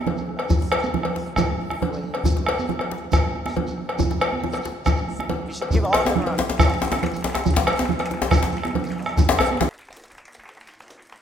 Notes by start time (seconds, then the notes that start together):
0.07 cowbell, djembe tone, low conga
0.17 shekere
0.29 bombo rim, high conga
0.39 bombo rim, cowbell, high conga
0.49 bombo low, high conga, djembe tone, low conga, djembe bass, shekere
0.62 djembe slap
0.72 bombo rim, cowbell, high conga
0.82 high conga, shekere
0.94 djembe tone, low conga
1.03 bombo rim, cowbell, djembe slap
1.16 djembe slap
1.26 bombo rim, high conga
1.36 bombo rim, bombo low, cowbell, djembe tone, low conga, djembe bass, shekere
1.60 high conga
1.70 bombo rim, djembe slap
1.82 cowbell, djembe tone, low conga
1.93 shekere
2.03 bombo rim, high conga
2.14 bombo rim, cowbell, high conga
2.24 bombo low, djembe tone, high conga, djembe bass, low conga, shekere
2.37 djembe slap
2.46 bombo rim, cowbell, high conga
2.59 high conga, shekere
2.69 djembe tone, low conga
2.79 bombo rim, cowbell, djembe slap
2.91 djembe slap
3.03 bombo rim, high conga
3.12 bombo rim, bombo low, cowbell, djembe tone, low conga, djembe bass, shekere
3.35 high conga
3.46 bombo rim, djembe slap, high conga
3.56 cowbell, djembe tone, low conga
3.67 shekere
3.78 bombo rim, high conga
3.89 bombo rim, cowbell, high conga
3.99 bombo low, djembe tone, low conga, djembe bass, shekere
4.10 bombo rim, djembe slap, high conga, shekere
4.21 bombo rim, cowbell, djembe slap, high conga, shekere
4.33 high conga
4.44 bombo rim, high conga, djembe tone, low conga
4.52 bombo rim, cowbell, djembe slap, high conga, shekere
4.64 djembe slap, shekere
4.86 bombo rim, bombo low, cowbell, djembe tone, low conga, djembe bass, shekere
4.96 djembe slap, shekere
5.08 bombo rim, djembe slap, high conga
5.19 bombo rim, djembe slap, high conga
5.29 bombo rim, cowbell, high conga, djembe tone, low conga
5.42 djembe slap
5.51 bombo rim, high conga, shekere
5.62 bombo rim, cowbell, high conga, shekere
5.71 bombo low, high conga, djembe tone, low conga, djembe bass, shekere
5.85 djembe slap
5.93 bombo rim, cowbell, djembe slap, high conga
6.05 djembe slap, high conga, shekere
6.16 djembe tone, low conga
6.27 cowbell, djembe slap
6.38 djembe slap
6.49 bombo rim, djembe slap, high conga
6.59 bombo rim, bombo low, cowbell, djembe tone, low conga, djembe bass, shekere
6.81 djembe slap, high conga
6.92 bombo rim, djembe slap, high conga
7.03 cowbell, djembe tone, low conga
7.14 shekere
7.24 bombo rim, djembe slap, high conga
7.35 bombo rim, djembe slap, high conga
7.46 bombo low, high conga, djembe tone, low conga, djembe bass, shekere
7.56 djembe slap
7.67 bombo rim, cowbell, high conga
7.79 djembe slap, high conga, shekere
7.89 djembe tone, low conga
8.00 bombo rim, cowbell, djembe slap
8.11 djembe slap
8.21 bombo rim, djembe slap, high conga
8.31 bombo rim, bombo low, cowbell, djembe tone, low conga, djembe bass, shekere
8.43 djembe slap
8.54 high conga
8.63 bombo rim, djembe slap, high conga
8.75 cowbell, djembe tone, low conga
8.86 shekere
8.96 bombo rim, high conga
9.06 bombo rim, high conga
9.17 bombo low, djembe tone, high conga, djembe bass, low conga, shekere
9.29 djembe slap
9.39 bombo rim, cowbell, djembe tone, high conga
9.51 high conga
9.61 djembe slap, djembe tone, low conga